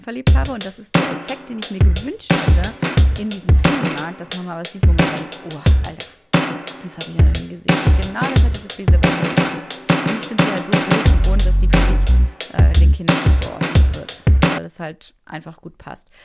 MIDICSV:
0, 0, Header, 1, 3, 480
1, 0, Start_track
1, 0, Tempo, 674157
1, 192, Time_signature, 4, 2, 24, 8
1, 10385, End_track
2, 0, Start_track
2, 0, Title_t, "Sub bass"
2, 0, Program_c, 0, 38
2, 7876, Note_on_c, 0, 30, 84
2, 8573, Note_off_c, 0, 30, 0
2, 8599, Note_on_c, 0, 35, 82
2, 8710, Note_off_c, 0, 35, 0
2, 9081, Note_on_c, 0, 37, 94
2, 9191, Note_off_c, 0, 37, 0
2, 10385, End_track
3, 0, Start_track
3, 0, Title_t, "Drums"
3, 192, Note_on_c, 9, 42, 73
3, 194, Note_on_c, 9, 36, 97
3, 263, Note_off_c, 9, 42, 0
3, 265, Note_off_c, 9, 36, 0
3, 322, Note_on_c, 9, 42, 32
3, 393, Note_off_c, 9, 42, 0
3, 434, Note_on_c, 9, 42, 53
3, 505, Note_off_c, 9, 42, 0
3, 672, Note_on_c, 9, 42, 80
3, 678, Note_on_c, 9, 38, 100
3, 743, Note_off_c, 9, 42, 0
3, 749, Note_off_c, 9, 38, 0
3, 916, Note_on_c, 9, 42, 58
3, 987, Note_off_c, 9, 42, 0
3, 1156, Note_on_c, 9, 42, 71
3, 1227, Note_off_c, 9, 42, 0
3, 1285, Note_on_c, 9, 36, 79
3, 1356, Note_off_c, 9, 36, 0
3, 1396, Note_on_c, 9, 42, 59
3, 1467, Note_off_c, 9, 42, 0
3, 1634, Note_on_c, 9, 46, 67
3, 1640, Note_on_c, 9, 38, 100
3, 1705, Note_off_c, 9, 46, 0
3, 1711, Note_off_c, 9, 38, 0
3, 1764, Note_on_c, 9, 36, 82
3, 1835, Note_off_c, 9, 36, 0
3, 1877, Note_on_c, 9, 42, 57
3, 1949, Note_off_c, 9, 42, 0
3, 2011, Note_on_c, 9, 38, 40
3, 2082, Note_off_c, 9, 38, 0
3, 2116, Note_on_c, 9, 36, 97
3, 2117, Note_on_c, 9, 42, 81
3, 2187, Note_off_c, 9, 36, 0
3, 2189, Note_off_c, 9, 42, 0
3, 2248, Note_on_c, 9, 42, 34
3, 2319, Note_off_c, 9, 42, 0
3, 2358, Note_on_c, 9, 42, 50
3, 2429, Note_off_c, 9, 42, 0
3, 2484, Note_on_c, 9, 36, 83
3, 2555, Note_off_c, 9, 36, 0
3, 2594, Note_on_c, 9, 42, 79
3, 2599, Note_on_c, 9, 38, 98
3, 2665, Note_off_c, 9, 42, 0
3, 2670, Note_off_c, 9, 38, 0
3, 2727, Note_on_c, 9, 38, 41
3, 2798, Note_off_c, 9, 38, 0
3, 2831, Note_on_c, 9, 42, 58
3, 2902, Note_off_c, 9, 42, 0
3, 3073, Note_on_c, 9, 42, 77
3, 3144, Note_off_c, 9, 42, 0
3, 3311, Note_on_c, 9, 42, 56
3, 3382, Note_off_c, 9, 42, 0
3, 3441, Note_on_c, 9, 36, 80
3, 3513, Note_off_c, 9, 36, 0
3, 3551, Note_on_c, 9, 42, 74
3, 3557, Note_on_c, 9, 38, 98
3, 3622, Note_off_c, 9, 42, 0
3, 3628, Note_off_c, 9, 38, 0
3, 3682, Note_on_c, 9, 42, 36
3, 3753, Note_off_c, 9, 42, 0
3, 3790, Note_on_c, 9, 42, 55
3, 3862, Note_off_c, 9, 42, 0
3, 3923, Note_on_c, 9, 42, 36
3, 3994, Note_off_c, 9, 42, 0
3, 4032, Note_on_c, 9, 36, 93
3, 4034, Note_on_c, 9, 42, 77
3, 4104, Note_off_c, 9, 36, 0
3, 4105, Note_off_c, 9, 42, 0
3, 4163, Note_on_c, 9, 42, 34
3, 4234, Note_off_c, 9, 42, 0
3, 4274, Note_on_c, 9, 42, 54
3, 4346, Note_off_c, 9, 42, 0
3, 4510, Note_on_c, 9, 42, 77
3, 4516, Note_on_c, 9, 38, 104
3, 4582, Note_off_c, 9, 42, 0
3, 4587, Note_off_c, 9, 38, 0
3, 4751, Note_on_c, 9, 42, 55
3, 4823, Note_off_c, 9, 42, 0
3, 4989, Note_on_c, 9, 42, 73
3, 5061, Note_off_c, 9, 42, 0
3, 5120, Note_on_c, 9, 36, 84
3, 5192, Note_off_c, 9, 36, 0
3, 5231, Note_on_c, 9, 42, 61
3, 5302, Note_off_c, 9, 42, 0
3, 5471, Note_on_c, 9, 46, 70
3, 5476, Note_on_c, 9, 38, 110
3, 5542, Note_off_c, 9, 46, 0
3, 5547, Note_off_c, 9, 38, 0
3, 5601, Note_on_c, 9, 36, 84
3, 5672, Note_off_c, 9, 36, 0
3, 5713, Note_on_c, 9, 42, 59
3, 5784, Note_off_c, 9, 42, 0
3, 5848, Note_on_c, 9, 38, 41
3, 5919, Note_off_c, 9, 38, 0
3, 5951, Note_on_c, 9, 36, 97
3, 5952, Note_on_c, 9, 42, 77
3, 6023, Note_off_c, 9, 36, 0
3, 6023, Note_off_c, 9, 42, 0
3, 6083, Note_on_c, 9, 42, 36
3, 6154, Note_off_c, 9, 42, 0
3, 6191, Note_on_c, 9, 42, 56
3, 6263, Note_off_c, 9, 42, 0
3, 6320, Note_on_c, 9, 36, 84
3, 6392, Note_off_c, 9, 36, 0
3, 6429, Note_on_c, 9, 42, 77
3, 6435, Note_on_c, 9, 38, 108
3, 6500, Note_off_c, 9, 42, 0
3, 6506, Note_off_c, 9, 38, 0
3, 6567, Note_on_c, 9, 38, 42
3, 6638, Note_off_c, 9, 38, 0
3, 6670, Note_on_c, 9, 42, 66
3, 6676, Note_on_c, 9, 38, 90
3, 6741, Note_off_c, 9, 42, 0
3, 6747, Note_off_c, 9, 38, 0
3, 6910, Note_on_c, 9, 42, 52
3, 6981, Note_off_c, 9, 42, 0
3, 7041, Note_on_c, 9, 42, 68
3, 7047, Note_on_c, 9, 38, 93
3, 7112, Note_off_c, 9, 42, 0
3, 7118, Note_off_c, 9, 38, 0
3, 7161, Note_on_c, 9, 38, 39
3, 7232, Note_off_c, 9, 38, 0
3, 7282, Note_on_c, 9, 42, 54
3, 7353, Note_off_c, 9, 42, 0
3, 7393, Note_on_c, 9, 42, 82
3, 7399, Note_on_c, 9, 38, 105
3, 7464, Note_off_c, 9, 42, 0
3, 7470, Note_off_c, 9, 38, 0
3, 7525, Note_on_c, 9, 42, 36
3, 7596, Note_off_c, 9, 42, 0
3, 7637, Note_on_c, 9, 42, 66
3, 7643, Note_on_c, 9, 38, 90
3, 7708, Note_off_c, 9, 42, 0
3, 7714, Note_off_c, 9, 38, 0
3, 7766, Note_on_c, 9, 42, 68
3, 7772, Note_on_c, 9, 38, 88
3, 7838, Note_off_c, 9, 42, 0
3, 7843, Note_off_c, 9, 38, 0
3, 7873, Note_on_c, 9, 36, 95
3, 7875, Note_on_c, 9, 42, 80
3, 7944, Note_off_c, 9, 36, 0
3, 7946, Note_off_c, 9, 42, 0
3, 8004, Note_on_c, 9, 42, 35
3, 8075, Note_off_c, 9, 42, 0
3, 8113, Note_on_c, 9, 42, 55
3, 8184, Note_off_c, 9, 42, 0
3, 8352, Note_on_c, 9, 42, 75
3, 8358, Note_on_c, 9, 38, 107
3, 8423, Note_off_c, 9, 42, 0
3, 8429, Note_off_c, 9, 38, 0
3, 8592, Note_on_c, 9, 42, 62
3, 8663, Note_off_c, 9, 42, 0
3, 8832, Note_on_c, 9, 42, 74
3, 8903, Note_off_c, 9, 42, 0
3, 8962, Note_on_c, 9, 36, 84
3, 9034, Note_off_c, 9, 36, 0
3, 9074, Note_on_c, 9, 42, 63
3, 9145, Note_off_c, 9, 42, 0
3, 9313, Note_on_c, 9, 46, 74
3, 9319, Note_on_c, 9, 38, 100
3, 9384, Note_off_c, 9, 46, 0
3, 9390, Note_off_c, 9, 38, 0
3, 9443, Note_on_c, 9, 36, 79
3, 9514, Note_off_c, 9, 36, 0
3, 9555, Note_on_c, 9, 42, 61
3, 9626, Note_off_c, 9, 42, 0
3, 9690, Note_on_c, 9, 38, 41
3, 9761, Note_off_c, 9, 38, 0
3, 9791, Note_on_c, 9, 42, 83
3, 9792, Note_on_c, 9, 36, 98
3, 9862, Note_off_c, 9, 42, 0
3, 9863, Note_off_c, 9, 36, 0
3, 9922, Note_on_c, 9, 42, 33
3, 9993, Note_off_c, 9, 42, 0
3, 10029, Note_on_c, 9, 42, 52
3, 10101, Note_off_c, 9, 42, 0
3, 10160, Note_on_c, 9, 36, 85
3, 10231, Note_off_c, 9, 36, 0
3, 10269, Note_on_c, 9, 42, 77
3, 10275, Note_on_c, 9, 38, 109
3, 10340, Note_off_c, 9, 42, 0
3, 10346, Note_off_c, 9, 38, 0
3, 10385, End_track
0, 0, End_of_file